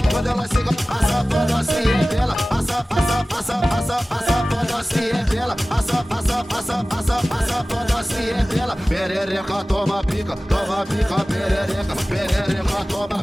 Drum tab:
CC |----------------|--x-------x-----|----------------|----------------|
HH |x-xxx-xxxxxxx-xx|----------------|xxxxx-xxx-xxx-xx|xxxxx-xxx-xxx-xx|
SD |----o-----o-o---|--o---o---o-o-oo|----o-----o-o---|----o-----o-o---|
BD |o--o--o----o-o--|--o---o---o-----|o--o--o----o-o--|o--o--o----o-o--|

CC |----------------|
HH |x-xxx-xxxxxxxxxx|
SD |----o-----o-o---|
BD |o--o--o----o-o--|